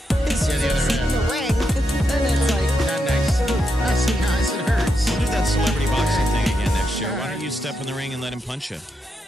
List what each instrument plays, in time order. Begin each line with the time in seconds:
0.10 analog synth bass D#1, ambient pad C#3 F#3 D#4, supersaw synth D#4 A#4 C#5 F5 F#5, soft synth lead C#5, digital synth lead F#6, kick, closed hi-hat
0.30 snare, closed hi-hat
0.41 analog synth bass D#1, supersaw synth D#4 A#4 C#5 F5 F#5, soft synth lead D#5, digital synth lead F#6, kick
0.50 closed hi-hat
0.61 soft synth lead C#5
0.70 analog synth bass D#1, supersaw synth D#4 A#4 C#5 F5 F#5, digital synth lead F#6, closed hi-hat
0.90 snare, closed hi-hat
1.01 analog synth bass D#1, supersaw synth D#4 A#4 C#5 F5 F#5, digital synth lead F#6
1.10 closed hi-hat
1.20 analog synth bass D#1, supersaw synth D#4 A#4 C#5 F5 F#5, digital synth lead F#6
1.29 closed hi-hat
1.49 analog synth bass D#1, supersaw synth D#4 A#4 C#5 F5 F#5, soft synth lead A#4, digital synth lead F#6, kick, closed hi-hat
1.60 snare
1.69 analog synth bass C#2, ambient pad A#2 G#3, supersaw synth C#4 C#5 D#5 F#5 G#5 A#5, digital synth lead A#6, kick, closed hi-hat
1.89 closed hi-hat
2.00 analog synth bass C#2, supersaw synth C#4 C#5 D#5 F#5 G#5 A#5, digital synth lead A#6, kick
2.09 soft synth lead C#5, closed hi-hat
2.29 analog synth bass C#2, supersaw synth C#4 C#5 D#5 F#5 G#5 A#5, digital synth lead A#6, closed hi-hat
2.40 soft synth lead A#4
2.49 snare, closed hi-hat
2.60 analog synth bass C#2, supersaw synth C#4 C#5 D#5 F#5 G#5 A#5, digital synth lead A#6
2.69 soft synth lead C#5, closed hi-hat
2.79 analog synth bass C#2, supersaw synth C#4 C#5 D#5 F#5 G#5 A#5, digital synth lead A#6, snare
2.89 closed hi-hat
3.08 analog synth bass C#2, supersaw synth C#4 C#5 D#5 F#5 G#5 A#5, digital synth lead A#6, closed hi-hat
3.28 analog synth bass B1, ambient pad B2 A#3 D#4, supersaw synth B3 F#4 C#5 D#5 A#5, soft synth lead F#5, digital synth lead A#6, kick, closed hi-hat
3.47 grand piano B3 C#4 D#4 F#4 A#4, snare, closed hi-hat
3.59 analog synth bass B1, supersaw synth B3 F#4 C#5 D#5 A#5, soft synth lead G#5, digital synth lead A#6, kick
3.68 closed hi-hat
3.78 grand piano B3 C#4 D#4 F#4 A#4, soft synth lead F#5
3.88 analog synth bass B1, supersaw synth B3 F#4 C#5 D#5 A#5, digital synth lead A#6, closed hi-hat
4.08 snare, closed hi-hat
4.18 analog synth bass B1, grand piano B3 C#4 D#4 F#4 A#4, supersaw synth B3 F#4 C#5 D#5 A#5, digital synth lead A#6
4.28 closed hi-hat
4.38 analog synth bass B1, supersaw synth B3 F#4 C#5 D#5 A#5, digital synth lead A#6
4.47 grand piano B3 C#4 D#4 F#4 A#4, closed hi-hat
4.67 analog synth bass B1, supersaw synth B3 F#4 C#5 D#5 A#5, soft synth lead F5, digital synth lead A#6, kick, closed hi-hat
4.78 grand piano B3 C#4 D#4 F#4 A#4, snare
4.87 analog synth bass G#1, ambient pad B2 G#3 F#4, supersaw synth G#3 D#4 B4 F#5 A#5, digital synth lead A#6, kick, closed hi-hat
5.06 grand piano G#3 B3 D#4 F#4 A#4, snare, closed hi-hat
5.18 analog synth bass G#1, supersaw synth G#3 D#4 B4 F#5 A#5, digital synth lead A#6, kick
5.27 soft synth lead F#5, closed hi-hat
5.37 grand piano G#3 B3 D#4 F#4 A#4
5.47 analog synth bass G#1, supersaw synth G#3 D#4 B4 F#5 A#5, digital synth lead A#6, closed hi-hat
5.58 soft synth lead G#5
5.67 snare, closed hi-hat
5.77 analog synth bass G#1, grand piano G#3 B3 D#4 F#4 A#4, supersaw synth G#3 D#4 B4 F#5 A#5, digital synth lead A#6
5.86 grand piano G#3 B3 D#4 F#4 C#5, soft synth lead A#5, closed hi-hat
5.97 analog synth bass G#1, grand piano G#3 B3 D#4 F#4 A#4, supersaw synth G#3 D#4 B4 F#5 G#5, digital synth lead G#6, snare
6.07 closed hi-hat
6.17 analog synth bass G#1, grand piano G#3 B3 D#4 F#4 G#4, supersaw synth G#3 D#4 B4 F#5 A#5, digital synth lead A#6
6.26 closed hi-hat
6.43 analog synth bass D#1, grand piano F#3 C#4 D#4, supersaw synth D#4 A#4 C#5 F5 F#5, soft synth lead A#5, digital synth lead F#6, kick, snare
6.48 grand piano F4 A#4
6.63 analog synth bass D#1, grand piano F#3 C#4 D#4, supersaw synth D#4 A#4 C#5 F5 F#5, soft synth lead A#5, digital synth lead F#6, kick, crash
6.68 grand piano F4 A#4